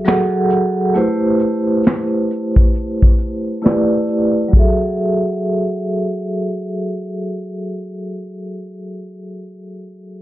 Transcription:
0.05 vibraphone F#3 F#4 G#4 A4 F#5, snare, closed hi-hat
0.50 closed hi-hat
0.94 vibraphone A3 E4 G4 B4 C5, closed hi-hat
1.39 closed hi-hat
1.83 snare, closed hi-hat
2.31 closed hi-hat
2.56 kick
2.74 closed hi-hat
3.02 kick
3.18 closed hi-hat
3.62 vibraphone A3 E4 G4 B4 D5, snare, closed hi-hat
4.08 closed hi-hat
4.49 vibraphone F#3 F#4
4.53 vibraphone G#4 A4, kick
4.59 vibraphone E5

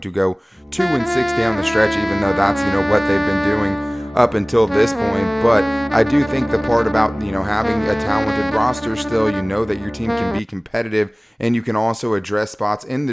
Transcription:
0.55 cello D2
0.79 muted trumpet F4
0.98 muted trumpet E4
1.06 muted trumpet F4
1.50 muted trumpet E4
1.55 muted trumpet D4
1.62 muted trumpet E4
2.23 muted trumpet D4
2.54 muted trumpet C#4
2.75 muted trumpet D4
4.69 muted trumpet C#4
4.96 cello D2, muted trumpet A#3
5.13 muted trumpet A3
5.53 muted trumpet C#4
5.90 muted trumpet D4
5.96 muted trumpet D4
6.04 muted trumpet D4
6.12 muted trumpet D4
6.20 muted trumpet D4
6.27 muted trumpet D4
6.34 muted trumpet D4
6.40 muted trumpet D4
6.47 muted trumpet D4
6.55 muted trumpet D4
6.62 muted trumpet D4
6.69 muted trumpet D4
6.77 muted trumpet D4
6.85 muted trumpet D4
6.94 muted trumpet D4
7.63 muted trumpet A#3
7.78 muted trumpet A3
8.07 muted trumpet C#4
8.26 muted trumpet C#4
8.51 muted trumpet D4
8.58 muted trumpet D4
8.67 muted trumpet D4
8.75 muted trumpet D4
8.81 muted trumpet D4
8.89 muted trumpet D4
8.95 muted trumpet D4
9.03 muted trumpet D4
9.09 muted trumpet D4
9.18 muted trumpet D4
9.25 muted trumpet D4
9.32 muted trumpet D4
9.36 cello D2
10.08 muted trumpet A#3
10.31 muted trumpet G3

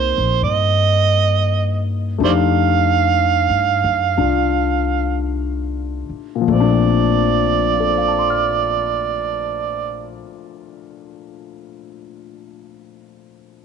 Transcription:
Already playing: upright bass C2, grand piano A#3 C4 D#4 G4, harmonica C5
0.18 upright bass A#1
0.42 upright bass G2, harmonica D#5
2.18 upright bass F2, grand piano A3 D4 D#4
2.24 grand piano G4, harmonica C5 D5 F5
3.50 upright bass G2
3.84 upright bass F#2
4.18 upright bass C2, grand piano D4 F4
6.09 muted upright bass stroke
6.35 grand piano A#2
6.41 grand piano F3
6.48 upright bass A#1, grand piano A3, harmonica D5
6.54 grand piano C4
6.60 grand piano D4
7.73 grand piano F4
7.80 grand piano A4
7.89 grand piano C5
7.98 grand piano F5
8.08 grand piano A5
8.18 grand piano C6
8.30 grand piano F6

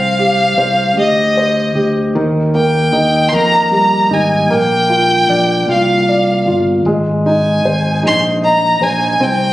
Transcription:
Already playing: fretless electric bass C2, grand piano C4, violin F5
0.19 grand piano G4
0.58 fretless electric bass C2, grand piano C5
0.96 fretless electric bass D2, grand piano G4, violin D#5
1.37 grand piano C5
1.75 fretless electric bass D2, grand piano G4
2.15 fretless electric bass D#2, grand piano D#3
2.54 grand piano A#3, violin G5
2.93 fretless electric bass D#2, grand piano D#4
3.28 grand piano A#3, violin C6
3.33 fretless electric bass F2, violin A#5
3.71 grand piano G3, violin A#5
4.11 fretless electric bass G#1, grand piano D#4, violin G#5
4.50 fretless electric bass A#1, grand piano A#3, violin G5
4.90 grand piano F4
5.29 fretless electric bass A#1, grand piano D5
5.69 fretless electric bass C2, grand piano F4, violin F5
6.09 grand piano D5
6.46 fretless electric bass G1, grand piano F4
6.85 fretless electric bass G#1, grand piano G#3
7.26 grand piano D#4, violin G#5
7.65 fretless electric bass G#1, grand piano C5
8.03 fretless electric bass A#1, grand piano D#4, violin C6
8.42 grand piano D#5, violin A#5
8.81 fretless electric bass A#1, grand piano C5, violin G#5
9.20 fretless electric bass C2, grand piano C4, violin G5

